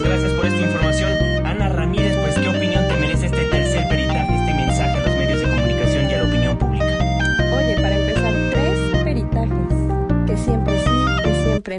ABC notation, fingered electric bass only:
X:1
M:5/4
L:1/8
Q:1/4=155
K:Eb
V:1 name="Fingered electric bass" clef=bass
C,,2 G,,2 C,,2 C,,2 C,,2 | C,,2 G,,2 C,,2 C,,2 C,,2 | C,,2 B,,,2 C,,2 C,,2 C,,2 | C,,2 B,,,2 C,,2 C,,2 C,,2 |
C,,2 B,,,2 C,,2 C,,2 C,,2 | C,,2 B,,,2 C,,2 C,,2 D,, C,, |]